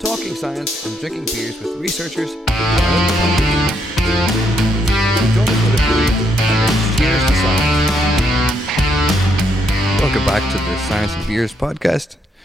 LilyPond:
<<
  \new Staff \with { instrumentName = "Distorted electric guitar" } { \clef bass \time 4/4 \key c \lydian \tempo 4 = 100 r1 | a,8 f4 d8 r8 f8 a,8 a,8 | g8 a,8 a,8 d8 a,8 a,8 a,8 c8 | fis,8 d4 b,8 r8 d8 fis,8 fis,8 |
g,8 c4. e4 b,4 | }
  \new Staff \with { instrumentName = "Distorted electric guitar" } { \clef bass \time 4/4 \key c \lydian r1 | a,8 f4 d8 r8 f8 a,8 a,8 | g8 a,8 a,8 d8 a,8 a,8 a,8 c8 | fis,8 d4 b,8 r8 d8 fis,8 fis,8 |
g,8 c4. e4 b,4 | }
  \new Staff \with { instrumentName = "Picked electric bass" } { \clef bass \time 4/4 \key c \lydian r1 | a,,8 f,4 d,8 r8 f,8 a,,8 a,,8 | g,8 a,,8 a,,8 d,8 a,,8 a,,8 a,,8 c,8 | fis,,8 d,4 b,,8 r8 d,8 fis,,8 fis,,8 |
g,,8 c,4. e,4 b,,4 | }
  \new DrumStaff \with { instrumentName = "Drums" } \drummode { \time 4/4 hh4 hh4 hh4 hh4 | <bd cymr>8 <bd cymr>8 <cymr sn>8 <bd cymr>8 cymr8 <bd cymr>8 <cymr sn>8 cymr8 | <bd cymr>8 cymr8 <cymr sn>8 <bd cymr>8 <bd cymr>8 cymr8 <cymr sn>8 <bd cymr>8 | <bd cymr>8 cymr8 <cymr sn>8 <bd cymr>8 cymr8 <bd cymr>8 <cymr sn>8 cymr8 |
<bd cymr>8 <bd cymr>8 <cymr sn>8 cymr8 sn8 sn16 sn16 sn8 sn16 sn16 | }
>>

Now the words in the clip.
Talking science and drinking beers with researchers down at the pub. So join us with a brew and let's cheers to science. Welcome back to the Science and Beers podcast.